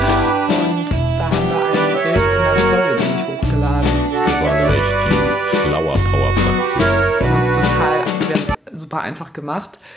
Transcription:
0.00 0.20 G1 loud
0.00 0.46 G4 medium
0.00 0.46 B4 medium
0.07 0.29 G3 medium
0.07 0.29 B3 medium
0.07 0.93 D4 loud
0.07 0.29 D4 medium
0.07 0.29 E4 medium
0.07 snare medium
0.07 closed hi-hat soft
0.48 0.70 G3 medium
0.48 0.70 B3 medium
0.48 0.70 D4 medium
0.48 0.70 E4 medium
0.48 snare medium
0.48 closed hi-hat soft
0.91 1.45 E1 medium
0.91 1.32 E4 medium
0.91 kick medium
0.91 closed hi-hat soft
1.31 1.53 G3 medium
1.31 1.53 B3 medium
1.31 1.53 D4 medium
1.31 1.53 E4 medium
1.31 2.16 G4 loud
1.31 snare medium
1.31 closed hi-hat soft
1.54 1.73 G4 medium
1.54 1.72 B4 medium
1.72 1.95 G3 medium
1.72 1.95 B3 soft
1.72 1.95 D4 medium
1.72 1.95 E4 medium
1.72 1.94 B4 medium
1.72 1.93 D5 loud
1.72 snare medium
1.72 closed hi-hat soft
1.93 2.10 C#5 medium
1.93 2.15 E5 medium
2.12 2.70 F#1 medium
2.12 3.00 F#4 loud
2.12 2.96 A#4 medium
2.12 2.94 C#5 loud
2.12 kick medium
2.12 closed hi-hat soft
2.55 2.78 F#3 medium
2.55 2.78 A#3 medium
2.55 2.79 C#4 medium
2.55 2.78 F#4 medium
2.55 snare medium
2.55 closed hi-hat soft
2.97 3.20 F#3 medium
2.97 3.21 A#3 medium
2.97 3.21 C#4 medium
2.97 3.43 E4 medium
2.97 3.21 F#4 medium
2.97 snare medium
2.97 closed hi-hat soft
3.41 3.97 B1 medium
3.41 4.71 D4 medium
3.41 kick medium
3.41 closed hi-hat soft
3.82 4.05 A3 medium
3.82 4.05 B3 medium
3.82 4.05 D4 medium
3.82 4.06 F#4 medium
3.82 snare medium
3.82 closed hi-hat medium
4.12 4.26 F#4 medium
4.12 4.25 A4 medium
4.24 4.48 A3 medium
4.24 4.48 B3 soft
4.24 4.48 D4 soft
4.24 4.48 F#4 medium
4.24 4.46 D5 medium
4.24 4.46 F#5 medium
4.24 snare medium
4.24 closed hi-hat soft
4.45 4.67 C#5 medium
4.45 4.68 E5 medium
4.63 5.69 B4 medium
4.63 5.67 D5 loud
4.69 5.23 G1 medium
4.69 5.11 F#4 medium
4.69 kick medium
4.69 closed hi-hat soft
5.10 5.32 G3 medium
5.10 5.32 B3 soft
5.10 5.33 D4 medium
5.10 5.33 F#4 medium
5.10 5.52 G4 medium
5.10 snare medium
5.10 closed hi-hat soft
5.52 5.74 G3 medium
5.52 5.74 B3 medium
5.52 5.74 D4 medium
5.52 5.74 F#4 medium
5.52 5.92 F#4 medium
5.52 snare medium
5.52 closed hi-hat soft
5.94 6.49 F#1 loud
5.94 6.81 F#4 loud
5.94 kick medium
5.94 closed hi-hat soft
6.36 6.58 F#3 medium
6.36 6.58 B3 medium
6.36 6.58 D4 medium
6.36 6.58 F#4 medium
6.36 snare medium
6.36 closed hi-hat soft
6.58 6.77 G4 medium
6.58 6.79 B4 medium
6.78 7.06 F#1 loud
6.78 7.00 F#3 medium
6.78 7.00 A#3 medium
6.78 7.00 C#4 medium
6.78 7.00 E4 medium
6.78 7.21 E4 medium
6.78 7.18 A#4 medium
6.78 7.21 C#5 loud
6.78 snare medium
6.78 closed hi-hat soft
7.20 7.76 B1 medium
7.20 7.63 D4 medium
7.20 8.02 F#4 medium
7.20 8.01 B4 medium
7.20 kick medium
7.20 closed hi-hat soft
7.61 7.84 F#3 medium
7.61 7.84 A3 medium
7.61 7.84 B3 medium
7.61 7.84 D4 medium
7.61 8.27 F#4 medium
7.61 snare medium
7.61 closed hi-hat medium
8.05 8.28 F#3 medium
8.05 8.27 A3 medium
8.05 8.28 B3 medium
8.05 8.27 D4 medium
8.05 snare soft
8.21 snare medium
8.35 snare medium
8.48 8.55 D2 medium
8.48 8.55 A4 medium
8.48 8.55 D5 medium
8.48 kick medium
8.48 ride soft

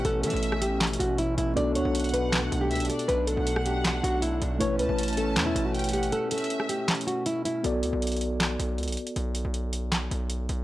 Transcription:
0.00 7.60 B2 medium
0.00 1.52 A3 medium
0.00 4.56 A3 medium
0.00 1.54 C#4 medium
0.00 1.52 E4 medium
0.00 1.53 B4 medium
0.00 1.53 C#5 medium
0.05 0.25 A1 loud
0.05 0.23 A4 loud
0.05 closed hi-hat medium
0.23 0.33 E3 medium
0.23 0.60 A4 medium
0.23 0.77 E5 medium
0.23 closed hi-hat medium
0.23 open hi-hat medium
0.30 0.97 A1 loud
0.30 closed hi-hat medium
0.36 closed hi-hat soft
0.43 closed hi-hat medium
0.52 cross-stick medium
0.62 0.79 G4 medium
0.62 closed hi-hat medium
0.81 snare loud
0.81 clap loud
0.81 closed hi-hat soft
0.87 closed hi-hat medium
0.93 closed hi-hat medium
1.00 1.36 A1 loud
1.00 1.17 F#4 medium
1.00 closed hi-hat medium
1.18 1.36 E4 medium
1.18 closed hi-hat medium
1.38 1.56 A1 loud
1.38 1.55 E4 medium
1.38 closed hi-hat medium
1.55 1.77 B1 loud
1.55 4.56 B3 medium
1.55 4.57 D4 medium
1.55 4.56 F#4 medium
1.55 4.57 A4 medium
1.55 1.74 D5 loud
1.55 closed hi-hat medium
1.75 1.84 D2 medium
1.75 2.11 C#5 medium
1.75 2.67 F#5 medium
1.75 closed hi-hat medium
1.85 2.49 B1 loud
1.95 closed hi-hat medium
2.00 closed hi-hat medium
2.04 closed hi-hat medium
2.09 closed hi-hat soft
2.14 2.40 B4 medium
2.14 closed hi-hat medium
2.33 snare loud
2.33 clap loud
2.33 closed hi-hat medium
2.42 2.60 F#4 medium
2.52 2.72 B1 loud
2.52 closed hi-hat medium
2.61 2.88 G4 medium
2.71 2.82 C#2 loud
2.71 2.89 E5 medium
2.71 closed hi-hat soft
2.75 closed hi-hat medium
2.80 2.89 B1 loud
2.80 closed hi-hat medium
2.85 closed hi-hat medium
2.89 3.07 A4 medium
2.89 3.08 D5 medium
2.89 closed hi-hat medium
2.99 closed hi-hat medium
3.08 3.36 B1 loud
3.08 3.26 B4 loud
3.08 closed hi-hat medium
3.27 3.63 A4 medium
3.27 4.57 F#5 medium
3.27 closed hi-hat medium
3.37 4.01 B1 loud
3.47 closed hi-hat medium
3.56 cross-stick loud
3.66 3.83 G4 medium
3.66 closed hi-hat medium
3.85 snare loud
3.85 clap loud
3.85 closed hi-hat medium
4.04 4.40 B1 loud
4.04 4.21 F#4 loud
4.04 closed hi-hat medium
4.22 4.40 E4 medium
4.22 closed hi-hat medium
4.42 4.60 B1 loud
4.42 4.59 D4 medium
4.42 closed hi-hat medium
4.59 4.81 A1 loud
4.59 7.59 A3 medium
4.59 7.61 A3 medium
4.59 7.61 C#4 medium
4.59 7.60 E4 medium
4.59 7.60 B4 medium
4.59 4.78 C#5 loud
4.59 7.61 C#5 medium
4.59 closed hi-hat medium
4.79 4.89 C#2 loud
4.79 5.15 B4 medium
4.79 5.70 A5 medium
4.79 closed hi-hat medium
4.89 5.38 A1 loud
4.99 closed hi-hat medium
5.03 closed hi-hat medium
5.08 closed hi-hat medium
5.13 closed hi-hat soft
5.17 5.44 A4 medium
5.17 closed hi-hat medium
5.36 5.54 E2 loud
5.36 snare loud
5.36 clap loud
5.36 closed hi-hat medium
5.46 5.64 E4 medium
5.55 6.10 A1 loud
5.55 closed hi-hat medium
5.65 5.92 F#4 medium
5.75 5.93 G5 medium
5.75 closed hi-hat soft
5.79 closed hi-hat medium
5.84 closed hi-hat medium
5.89 closed hi-hat medium
5.93 6.11 G4 medium
5.93 6.11 F#5 medium
5.93 closed hi-hat medium
6.03 closed hi-hat medium
6.12 6.30 A4 loud
6.12 closed hi-hat medium
6.31 6.67 A4 medium
6.31 6.85 E5 medium
6.31 closed hi-hat medium
6.31 open hi-hat medium
6.38 closed hi-hat medium
6.44 closed hi-hat soft
6.50 closed hi-hat medium
6.60 cross-stick medium
6.69 6.87 G4 medium
6.69 closed hi-hat medium
6.88 snare loud
6.88 clap loud
6.88 closed hi-hat soft
6.95 closed hi-hat medium
7.01 closed hi-hat medium
7.07 7.25 F#4 medium
7.07 closed hi-hat medium
7.26 7.44 E4 medium
7.26 closed hi-hat medium
7.45 7.63 E4 medium
7.45 closed hi-hat medium
7.63 7.85 B1 loud
7.63 10.63 B3 medium
7.63 10.63 F#4 medium
7.63 10.63 A4 medium
7.63 10.63 D5 medium
7.63 closed hi-hat medium
7.83 7.92 D2 loud
7.83 closed hi-hat medium
7.93 8.57 B1 loud
8.02 closed hi-hat medium
8.07 closed hi-hat medium
8.12 closed hi-hat medium
8.16 closed hi-hat soft
8.21 closed hi-hat medium
8.40 snare loud
8.40 clap loud
8.40 closed hi-hat medium
8.59 8.80 B1 loud
8.59 closed hi-hat medium
8.78 8.89 C#2 loud
8.78 closed hi-hat soft
8.83 closed hi-hat medium
8.88 8.97 B1 loud
8.88 closed hi-hat medium
8.92 closed hi-hat medium
8.97 closed hi-hat medium
9.07 closed hi-hat medium
9.16 9.44 B1 loud
9.16 closed hi-hat medium
9.35 closed hi-hat medium
9.45 10.08 B1 loud
9.54 closed hi-hat medium
9.73 closed hi-hat medium
9.92 snare loud
9.92 clap loud
9.92 closed hi-hat medium
10.11 10.48 B1 loud
10.11 closed hi-hat medium
10.30 closed hi-hat medium
10.49 10.63 B1 loud
10.49 closed hi-hat medium

